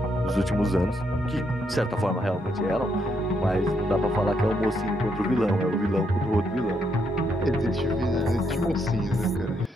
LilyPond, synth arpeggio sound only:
\new Staff \with { instrumentName = "Synth arpeggio sound" } { \clef bass \time 4/4 \key gis \minor \tempo 4 = 124 b,16 ais,16 b,16 fis,16 b,16 b,16 fis,16 b,16 b,16 dis,16 b,16 dis16 b,16 b,16 ais,16 b,16 | gis,16 fis16 gis,16 dis16 gis,16 gis16 dis16 gis16 gis16 b,16 dis16 fis16 gis,16 gis,16 dis16 gis16 | gis,16 fis16 gis,16 dis16 gis,16 gis16 dis16 gis16 gis16 b,16 dis16 fis16 gis,16 gis,16 dis16 gis16 | fis,16 e16 fis,16 cis16 fis,16 fis16 cis16 fis16 fis16 ais,16 cis16 e16 fis,16 fis,16 cis16 fis16 |
fis,16 e16 fis,16 cis16 fis,16 fis16 cis16 fis16 fis16 ais,16 cis16 b,16 fis16 fis,16 cis16 ais,16 | }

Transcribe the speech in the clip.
dos últimos anos, que de certa forma realmente eram, mas não dá para falar que é o mocinho contra o vilão, é o vilão contra o outro vilão. Não existe, é, não existe mocinhos, né, cara?